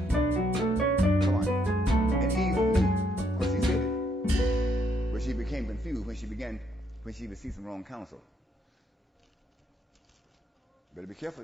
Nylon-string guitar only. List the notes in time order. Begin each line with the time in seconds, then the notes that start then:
0.11 B3 D4 A4 C#5
0.55 D4 A4 C#5
0.99 F#3
1.21 D4 A4 C#5
1.87 B3 D4 A4 C#5
2.53 D4 A4 C#5
2.73 F#3 D4 A4 C#5
3.17 D4 A4 C#5
3.40 C#4 F#4 B4
3.57 A3
3.63 C#4
3.68 F#4
3.73 B4
4.24 A3
4.29 C#4
4.34 F#4
4.39 B4